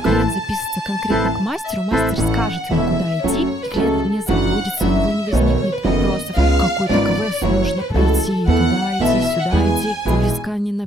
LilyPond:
<<
  \new Staff \with { instrumentName = "Violin section" } { \time 4/4 \key a \minor \tempo 4 = 114 a''2. e''4 | \key a \major fis''4 e''4 cis''8. b'16 a'8. r16 | fis''4 e''4 cis''8. b'16 dis''8. r16 | eis''4 d''4 cis''8. b'16 a'8. r16 |
fis''4 e''8. fis''16 gis''4. r8 | }
  \new Staff \with { instrumentName = "Bandoneon" } { \time 4/4 \key a \minor <a' b' c''>8 r4. <a' b' c''>8 r4 <a' b' c''>8 | \key a \major r1 | r1 | r1 |
r1 | }
  \new Staff \with { instrumentName = "String section" } { \time 4/4 \key a \minor <c' e' a'>8 r4. <c' e' a'>8 r4 <c' e' a'>8 | \key a \major <cis' e' a'>8 r8 <cis' e' a'>8 r8 <cis' fis' a'>8 r8 <cis' fis' a'>8 r8 | <d' e' fis'>8 r8 <d' e' fis'>8 r8 <b dis' a'>8 r8 <b dis' a'>8 r8 | <b cis' eis'>8 r8 <b cis' eis'>8 r8 <a e' fis'>8 r8 <a e' fis'>8 r8 |
<b e' a'>8 r8 <b e' a'>8 r8 <b e' gis'>8 r8 <b e' gis'>8 r8 | }
  \new Staff \with { instrumentName = "Grand piano" } { \clef bass \time 4/4 \key a \minor <c e a>8 r4. <c e a>8 r4 <c e a>8 | \key a \major <a,, a, e a cis' a'>8 r8 <e,, e, e a cis' a'>8 r8 <fis, fis a cis' a'>8 r8 <cis, cis fis a cis' a'>8 r8 | <fis, e fis a d' fis'>8 r8 <fis, e fis a d' fis'>8 r8 <b,, b, dis a b fis'>8 r8 <fis,, fis, dis a b fis'>8 r8 | <cis, cis gis b eis'>8 r8 <gis,, gis, cis gis b eis'>8 r8 <fis, e fis a cis' fis'>8 r8 <cis, cis e a cis' fis'>8 r8 |
<e, e a b a'>8 r8 <b,, b, e a b a'>8 r8 <e, e gis b gis'>8 r8 <b,, b, e gis b gis'>8 r8 | }
  \new Staff \with { instrumentName = "Upright bass" } { \clef bass \time 4/4 \key a \minor a,,8 r4. a,,8 r4 a,,8 | \key a \major a,,8 r8 e,,8 r8 fis,,8 r8 cis,8 r8 | fis,,8 r8 fis,,8 r8 b,,8 r8 fis,,8 r8 | cis,8 r8 gis,,8 r8 fis,,8 r8 cis,8 r8 |
e,8 r8 b,,8 r8 e,8 r8 b,,8 r8 | }
>>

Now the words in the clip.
клиент записывается конкретно к мастеру, мастер скажет ему, куда идти, и клиент не заблудится, у него не возникнет вопросов, какой-то квест нужно пройти, туда идти, сюда идти, вывеска не на